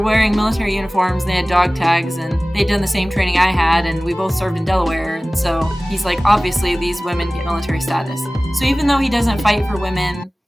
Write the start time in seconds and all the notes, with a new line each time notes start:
Already playing: G1 E3 F#3 G3 G5
0.05 B4
0.14 E1 B3 A5, kick, open hi-hat
0.24 G4
0.32 G1 E4 F#4 B5, finger snap, snare, closed hi-hat
0.43 E1
0.52 E1 B3 G4, kick
0.70 G3 A4, closed hi-hat
0.90 F#3 B4, closed hi-hat
0.94 closed hi-hat
0.99 closed hi-hat
1.04 closed hi-hat
1.09 C2 C3 C5 C6, closed hi-hat
1.27 E3 G4, closed hi-hat
1.46 G3, closed hi-hat
1.56 closed hi-hat
1.65 C3 C4 A4 A5, kick, closed hi-hat
1.84 C5, finger snap, snare, closed hi-hat
2.03 C4 B4 B5, closed hi-hat
2.21 G3 C5, closed hi-hat
2.31 C2, kick
2.40 E3, closed hi-hat
2.59 B1 B2 B4, kick, closed hi-hat
2.78 D#3 A4 F#5, closed hi-hat
2.97 F#3 G5, closed hi-hat
3.07 B4
3.16 B1 B3 A5, kick, open hi-hat
3.26 G4
3.35 F#4 B4 B5, finger snap, snare, closed hi-hat
3.54 B1 B3 G4, kick
3.72 F#3 A4, closed hi-hat
3.92 D#3 B4, closed hi-hat
3.96 closed hi-hat
4.01 closed hi-hat
4.06 closed hi-hat
4.10 A2 A4 C6, closed hi-hat
4.29 A2 C3 F#4, kick, closed hi-hat
4.48 E3, closed hi-hat
4.58 closed hi-hat
4.67 A1 G3 G4 B5, kick, closed hi-hat
4.86 A3, finger snap, snare, closed hi-hat
5.05 G3 A4, closed hi-hat
5.23 E3 C5 A5, closed hi-hat
5.33 A1, kick
5.42 C3 G5, open hi-hat
5.61 E1 B1 G2 B2 E3 B5, kick, closed hi-hat, crash, downlifter
5.71 cross-stick
5.80 F#3 F#5 A5, closed hi-hat
5.90 G1
5.99 G3 G5, closed hi-hat
6.09 B5
6.18 E1 B1 G2 B2 B3 A5, kick, open hi-hat
6.27 G5
6.36 G1 E4 F#5 B5, finger snap, snare, closed hi-hat
6.46 E1
6.55 E1 B3 G5, kick
6.74 G3 A5, cross-stick, closed hi-hat
6.93 F#3 B5, closed hi-hat
6.98 closed hi-hat
7.03 closed hi-hat
7.08 closed hi-hat
7.12 C2 C3 C6, closed hi-hat
7.22 cross-stick
7.31 E3 G5, closed hi-hat
7.50 G3, closed hi-hat
7.59 closed hi-hat
7.69 C3 C4 A5, kick, closed hi-hat
7.88 C5, finger snap, snare, closed hi-hat
8.06 C4 B5, closed hi-hat
8.25 G3 C6, cross-stick, closed hi-hat
8.35 C2, kick
8.44 E3, closed hi-hat
8.63 B1 D#2 F#2 B2 B5, kick, closed hi-hat
8.73 cross-stick
8.81 D#3 F#5 A5, closed hi-hat
9.01 F#3 G5, closed hi-hat
9.10 B5
9.20 B1 F#2 B2 D#3 B3 A5, kick, open hi-hat
9.30 G5
9.38 B4 F#5 B5, finger snap, snare, closed hi-hat
9.58 B1 B3 G5, kick
9.76 F#3 A5, cross-stick, closed hi-hat
9.95 D#3 B5, closed hi-hat
10.00 closed hi-hat
10.05 closed hi-hat
10.10 closed hi-hat
10.14 A2 A5 C6, closed hi-hat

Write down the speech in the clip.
wearing military uniforms, they had dog tags and they'd done the same training I had and we both served in Delaware and so he's like obviously these women get military status. So even though he doesn't fight for women